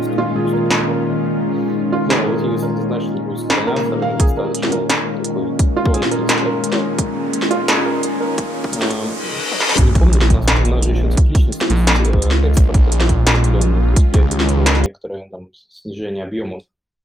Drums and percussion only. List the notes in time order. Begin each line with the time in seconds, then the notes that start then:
0.70 snare
2.10 snare
3.50 snare
3.76 snare
4.20 kick, closed hi-hat
4.55 closed hi-hat
4.63 snare
4.72 closed hi-hat
4.90 snare, closed hi-hat
5.24 closed hi-hat
5.59 kick, closed hi-hat
5.85 kick
5.94 closed hi-hat
6.03 snare
6.11 closed hi-hat
6.29 snare, closed hi-hat
6.38 snare
6.64 closed hi-hat
6.73 snare
6.99 kick, closed hi-hat
7.33 closed hi-hat
7.42 snare
7.51 closed hi-hat
7.68 snare, closed hi-hat
8.03 closed hi-hat
8.38 kick, closed hi-hat
8.64 kick
8.73 closed hi-hat
8.82 snare
8.90 kick, closed hi-hat
9.52 high tom
9.60 snare
9.69 snare
9.78 kick, closed hi-hat
9.95 kick, closed hi-hat
10.13 closed hi-hat
10.21 snare
10.30 kick, closed hi-hat
10.48 snare, closed hi-hat
10.56 snare
10.65 closed hi-hat
10.82 closed hi-hat
11.17 kick, closed hi-hat
11.35 kick, closed hi-hat
11.52 closed hi-hat
11.61 snare
11.70 closed hi-hat
11.87 snare, closed hi-hat
11.96 snare
12.05 closed hi-hat
12.13 kick
12.22 closed hi-hat
12.31 snare
12.57 kick, closed hi-hat
12.74 kick, closed hi-hat
12.92 closed hi-hat
13.01 snare
13.09 kick, closed hi-hat
13.27 snare, closed hi-hat
13.35 snare
13.44 closed hi-hat
13.61 closed hi-hat
13.96 kick, closed hi-hat
14.14 kick, closed hi-hat
14.31 closed hi-hat
14.40 snare
14.49 closed hi-hat
14.66 snare, closed hi-hat
14.75 snare